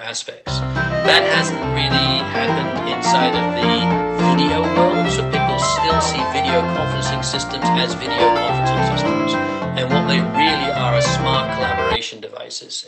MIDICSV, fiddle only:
0, 0, Header, 1, 2, 480
1, 0, Start_track
1, 0, Tempo, 285850
1, 796, Time_signature, 4, 2, 24, 8
1, 20078, End_track
2, 0, Start_track
2, 0, Title_t, "Fiddle"
2, 0, Program_c, 0, 110
2, 1529, Note_on_c, 0, 75, 99
2, 1757, Note_on_c, 0, 76, 109
2, 1782, Note_off_c, 0, 75, 0
2, 2007, Note_off_c, 0, 76, 0
2, 2017, Note_on_c, 0, 74, 106
2, 2243, Note_on_c, 0, 72, 88
2, 2268, Note_off_c, 0, 74, 0
2, 2506, Note_on_c, 0, 70, 77
2, 2531, Note_off_c, 0, 72, 0
2, 2723, Note_on_c, 0, 69, 82
2, 2748, Note_off_c, 0, 70, 0
2, 2980, Note_on_c, 0, 68, 84
2, 3005, Note_off_c, 0, 69, 0
2, 3193, Note_on_c, 0, 67, 73
2, 3219, Note_off_c, 0, 68, 0
2, 3465, Note_on_c, 0, 65, 85
2, 3490, Note_off_c, 0, 67, 0
2, 3673, Note_on_c, 0, 64, 79
2, 3699, Note_off_c, 0, 65, 0
2, 3939, Note_on_c, 0, 67, 89
2, 3964, Note_off_c, 0, 64, 0
2, 4152, Note_on_c, 0, 70, 83
2, 4178, Note_off_c, 0, 67, 0
2, 4414, Note_off_c, 0, 70, 0
2, 4424, Note_on_c, 0, 67, 78
2, 4645, Note_on_c, 0, 65, 92
2, 4670, Note_off_c, 0, 67, 0
2, 4902, Note_on_c, 0, 66, 81
2, 4927, Note_off_c, 0, 65, 0
2, 5140, Note_on_c, 0, 67, 84
2, 5165, Note_off_c, 0, 66, 0
2, 5381, Note_on_c, 0, 69, 98
2, 5406, Note_off_c, 0, 67, 0
2, 5608, Note_on_c, 0, 70, 107
2, 5633, Note_off_c, 0, 69, 0
2, 5851, Note_off_c, 0, 70, 0
2, 5861, Note_on_c, 0, 62, 77
2, 6069, Note_on_c, 0, 65, 71
2, 6094, Note_off_c, 0, 62, 0
2, 6309, Note_off_c, 0, 65, 0
2, 6319, Note_on_c, 0, 70, 99
2, 6567, Note_on_c, 0, 69, 85
2, 6592, Note_off_c, 0, 70, 0
2, 7032, Note_on_c, 0, 72, 90
2, 7057, Note_off_c, 0, 69, 0
2, 7301, Note_on_c, 0, 69, 104
2, 7327, Note_off_c, 0, 72, 0
2, 7536, Note_on_c, 0, 70, 81
2, 7561, Note_off_c, 0, 69, 0
2, 7792, Note_on_c, 0, 72, 104
2, 7818, Note_off_c, 0, 70, 0
2, 7996, Note_on_c, 0, 74, 85
2, 8022, Note_off_c, 0, 72, 0
2, 8244, Note_off_c, 0, 74, 0
2, 8254, Note_on_c, 0, 77, 97
2, 8459, Note_off_c, 0, 77, 0
2, 8470, Note_on_c, 0, 76, 94
2, 8627, Note_off_c, 0, 76, 0
2, 8949, Note_on_c, 0, 86, 77
2, 9193, Note_off_c, 0, 86, 0
2, 9209, Note_on_c, 0, 83, 93
2, 9438, Note_on_c, 0, 84, 99
2, 9464, Note_off_c, 0, 83, 0
2, 9698, Note_on_c, 0, 81, 96
2, 9723, Note_off_c, 0, 84, 0
2, 9903, Note_on_c, 0, 82, 91
2, 9928, Note_off_c, 0, 81, 0
2, 10157, Note_on_c, 0, 79, 92
2, 10182, Note_off_c, 0, 82, 0
2, 10376, Note_on_c, 0, 81, 105
2, 10402, Note_off_c, 0, 79, 0
2, 10626, Note_off_c, 0, 81, 0
2, 10637, Note_on_c, 0, 79, 99
2, 10876, Note_on_c, 0, 77, 79
2, 10901, Note_off_c, 0, 79, 0
2, 11130, Note_off_c, 0, 77, 0
2, 11141, Note_on_c, 0, 72, 86
2, 12251, Note_off_c, 0, 72, 0
2, 13539, Note_on_c, 0, 70, 95
2, 13737, Note_on_c, 0, 74, 84
2, 13762, Note_off_c, 0, 70, 0
2, 14032, Note_on_c, 0, 77, 98
2, 14057, Note_off_c, 0, 74, 0
2, 14248, Note_on_c, 0, 76, 94
2, 14273, Note_off_c, 0, 77, 0
2, 14502, Note_off_c, 0, 76, 0
2, 14511, Note_on_c, 0, 72, 103
2, 14744, Note_on_c, 0, 69, 82
2, 14769, Note_off_c, 0, 72, 0
2, 14987, Note_on_c, 0, 70, 104
2, 15012, Note_off_c, 0, 69, 0
2, 15215, Note_on_c, 0, 72, 92
2, 15240, Note_off_c, 0, 70, 0
2, 16056, Note_off_c, 0, 72, 0
2, 17360, Note_on_c, 0, 81, 104
2, 17573, Note_on_c, 0, 79, 93
2, 17598, Note_off_c, 0, 81, 0
2, 17846, Note_on_c, 0, 77, 90
2, 17871, Note_off_c, 0, 79, 0
2, 18070, Note_on_c, 0, 76, 86
2, 18095, Note_off_c, 0, 77, 0
2, 18324, Note_off_c, 0, 76, 0
2, 18335, Note_on_c, 0, 74, 91
2, 18553, Note_on_c, 0, 72, 82
2, 18578, Note_off_c, 0, 74, 0
2, 18787, Note_off_c, 0, 72, 0
2, 18797, Note_on_c, 0, 70, 98
2, 19032, Note_on_c, 0, 72, 98
2, 19057, Note_off_c, 0, 70, 0
2, 19271, Note_off_c, 0, 72, 0
2, 19281, Note_on_c, 0, 64, 73
2, 19493, Note_on_c, 0, 67, 83
2, 19518, Note_off_c, 0, 64, 0
2, 19774, Note_on_c, 0, 72, 112
2, 19799, Note_off_c, 0, 67, 0
2, 19998, Note_on_c, 0, 69, 78
2, 20023, Note_off_c, 0, 72, 0
2, 20078, Note_off_c, 0, 69, 0
2, 20078, End_track
0, 0, End_of_file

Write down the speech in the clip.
aspects. That hasn't really happened inside of the video world. So people still see video conferencing systems as video conferencing systems. And what they really are are smart collaboration devices.